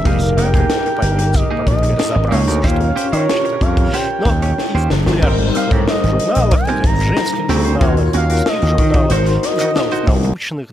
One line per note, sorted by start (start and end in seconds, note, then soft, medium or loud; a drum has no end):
0.03 0.32 F1 loud
0.03 0.19 A#3 medium
0.03 2.59 D#4 medium
0.03 2.28 D#4 medium
0.03 0.20 D#4 medium
0.03 2.59 G4 medium
0.03 2.28 G4 medium
0.03 2.60 G#4 medium
0.03 0.20 G#4 medium
0.03 2.28 A#4 medium
0.03 2.60 A#4 medium
0.03 0.36 F5 medium
0.03 kick loud
0.03 closed hi-hat medium
0.21 closed hi-hat soft
0.37 0.63 F1 medium
0.37 0.48 A#3 medium
0.37 0.49 D#4 medium
0.37 0.49 A#4 medium
0.37 1.36 G5 loud
0.37 closed hi-hat medium
0.54 0.65 A#3 soft
0.54 0.65 D#4 medium
0.54 0.65 G#4 medium
0.54 kick medium
0.54 closed hi-hat soft
0.70 muted clean electric guitar stroke soft
0.70 snare loud
0.70 closed hi-hat medium
0.86 muted clean electric guitar stroke soft
0.86 closed hi-hat soft
1.02 1.41 G1 medium
1.02 closed hi-hat medium
1.19 muted clean electric guitar stroke soft
1.19 closed hi-hat medium
1.34 1.67 D#5 medium
1.34 muted clean electric guitar stroke soft
1.34 kick loud
1.34 closed hi-hat medium
1.51 1.65 A#3 medium
1.51 1.65 D#4 medium
1.51 1.64 G#4 medium
1.67 1.93 A#1 medium
1.67 2.33 D#5 loud
1.67 muted clean electric guitar stroke soft
1.67 kick medium
1.67 closed hi-hat medium
1.83 muted clean electric guitar stroke soft
1.83 closed hi-hat medium
1.99 muted clean electric guitar stroke soft
1.99 snare loud
1.99 closed hi-hat medium
2.15 2.29 G#1 medium
2.15 muted clean electric guitar stroke soft
2.31 2.45 C#2 medium
2.31 2.45 A#3 medium
2.31 2.45 D#4 medium
2.31 2.46 G#4 medium
2.31 2.66 C#5 loud
2.31 snare soft
2.31 open hi-hat medium
2.47 2.61 D2 medium
2.47 2.59 A#3 soft
2.47 2.59 D#4 medium
2.47 2.58 A#4 medium
2.47 closed hi-hat soft
2.63 2.90 D#2 loud
2.63 5.18 C#4 medium
2.63 2.77 C#4 medium
2.63 5.18 F4 medium
2.63 2.78 G4 medium
2.63 5.19 G4 medium
2.63 4.87 G4 medium
2.63 4.87 A#4 medium
2.63 2.78 C5 loud
2.63 4.87 C#5 medium
2.63 5.19 C#5 medium
2.63 3.14 F5 medium
2.63 kick medium
2.63 closed hi-hat medium
2.81 closed hi-hat soft
2.96 3.07 C#4 medium
2.96 3.07 G4 medium
2.96 3.07 C5 medium
2.96 closed hi-hat medium
3.12 3.26 D#3 loud
3.12 3.24 C#4 medium
3.12 3.23 G4 medium
3.12 3.23 C5 medium
3.12 3.64 C#5 medium
3.12 closed hi-hat medium
3.28 muted clean electric guitar stroke soft
3.28 snare loud
3.28 closed hi-hat medium
3.45 muted clean electric guitar stroke soft
3.45 closed hi-hat soft
3.61 3.87 F2 medium
3.61 3.96 F5 medium
3.61 kick medium
3.61 closed hi-hat medium
3.77 muted clean electric guitar stroke soft
3.77 kick loud
3.77 closed hi-hat medium
3.93 4.07 C#4 medium
3.93 4.07 G4 loud
3.93 4.08 C5 loud
3.93 4.91 G5 medium
3.93 closed hi-hat medium
4.10 muted clean electric guitar stroke soft
4.25 4.52 D#2 medium
4.25 muted clean electric guitar stroke soft
4.25 kick medium
4.25 snare soft
4.25 closed hi-hat medium
4.42 4.53 C#4 soft
4.42 4.53 G4 medium
4.42 4.53 C#5 medium
4.42 closed hi-hat medium
4.58 muted clean electric guitar stroke soft
4.58 snare medium
4.74 4.87 D#2 loud
4.74 4.89 C#4 medium
4.74 4.89 G4 medium
4.74 4.88 C5 medium
4.90 5.03 F#1 loud
4.90 muted clean electric guitar stroke soft
4.90 snare medium
5.06 5.20 G1 medium
5.06 muted clean electric guitar stroke medium
5.06 snare medium
5.21 5.49 G#1 loud
5.21 7.77 G3 medium
5.21 5.37 C4 medium
5.21 7.77 D#4 medium
5.21 5.37 G4 medium
5.21 7.78 A#4 medium
5.21 5.37 A#4 medium
5.21 7.78 C5 medium
5.21 kick loud
5.21 crash medium
5.38 muted clean electric guitar stroke soft
5.38 closed hi-hat soft
5.55 5.66 C4 medium
5.55 5.67 G4 medium
5.55 5.67 C5 medium
5.55 5.71 F5 medium
5.55 closed hi-hat medium
5.71 5.84 G#2 loud
5.71 5.83 C4 soft
5.71 5.83 G4 medium
5.71 5.82 A#4 medium
5.71 kick medium
5.71 closed hi-hat soft
5.88 6.55 D#5 medium
5.88 muted clean electric guitar stroke soft
5.88 snare loud
6.03 6.17 G#1 medium
6.03 muted clean electric guitar stroke soft
6.03 closed hi-hat soft
6.19 closed hi-hat medium
6.35 6.49 A#1 medium
6.35 muted clean electric guitar stroke soft
6.35 closed hi-hat medium
6.51 6.87 G#5 loud
6.51 muted clean electric guitar stroke soft
6.51 kick loud
6.51 closed hi-hat loud
6.67 6.83 C4 medium
6.67 6.82 G4 medium
6.67 6.82 A#4 medium
6.67 closed hi-hat soft
6.84 7.10 G#1 loud
6.84 7.50 A#5 loud
6.84 muted clean electric guitar stroke soft
6.84 kick medium
6.84 snare soft
6.84 closed hi-hat medium
7.00 muted clean electric guitar stroke soft
7.00 closed hi-hat medium
7.17 muted clean electric guitar stroke soft
7.17 snare loud
7.32 muted clean electric guitar stroke soft
7.32 closed hi-hat soft
7.49 7.75 D2 medium
7.49 7.63 C4 medium
7.49 7.63 G4 medium
7.49 7.63 A#4 medium
7.49 snare soft
7.49 open hi-hat medium
7.65 7.76 C4 medium
7.65 7.76 G4 medium
7.65 7.76 C5 medium
7.65 closed hi-hat medium
7.79 8.07 D#2 loud
7.79 7.95 C#4 medium
7.79 9.07 F4 medium
7.79 9.08 F#4 medium
7.79 7.96 F#4 medium
7.79 9.08 A#4 medium
7.79 7.96 A#4 loud
7.79 9.09 C#5 medium
7.79 kick loud
7.79 closed hi-hat medium
7.97 muted clean electric guitar stroke soft
7.97 closed hi-hat soft
8.13 8.40 D#2 medium
8.13 8.25 C#4 medium
8.13 8.25 F#4 medium
8.13 8.25 A#4 medium
8.13 8.49 F5 loud
8.13 closed hi-hat medium
8.30 8.41 C#4 soft
8.30 8.41 F#4 medium
8.30 8.41 A#4 medium
8.30 closed hi-hat medium
8.46 9.13 D#5 loud
8.46 muted clean electric guitar stroke soft
8.46 snare loud
8.62 8.75 D#2 medium
8.62 muted clean electric guitar stroke soft
8.62 closed hi-hat soft
8.78 9.05 D#3 loud
8.78 kick medium
8.78 closed hi-hat medium
8.94 muted clean electric guitar stroke soft
8.94 kick loud
8.94 closed hi-hat medium
9.10 9.37 G#1 loud
9.10 10.34 D#4 medium
9.10 9.25 D#4 medium
9.10 10.34 F#4 medium
9.10 9.25 F#4 medium
9.10 10.34 A#4 medium
9.10 9.46 C5 medium
9.10 9.25 C5 medium
9.10 10.34 C5 medium
9.10 closed hi-hat medium
9.26 closed hi-hat soft
9.43 10.09 D#5 medium
9.43 muted clean electric guitar stroke soft
9.43 snare soft
9.43 closed hi-hat medium
9.59 9.71 D#4 medium
9.59 9.71 F#4 medium
9.59 9.71 D#5 medium
9.59 closed hi-hat medium
9.76 muted clean electric guitar stroke soft
9.76 snare loud
9.91 10.06 D#4 medium
9.91 10.06 F#4 medium
9.91 10.06 C5 medium
9.91 closed hi-hat soft
10.07 10.34 C2 medium
10.07 kick medium
10.07 snare soft
10.07 open hi-hat medium
10.23 muted clean electric guitar stroke soft
10.23 closed hi-hat soft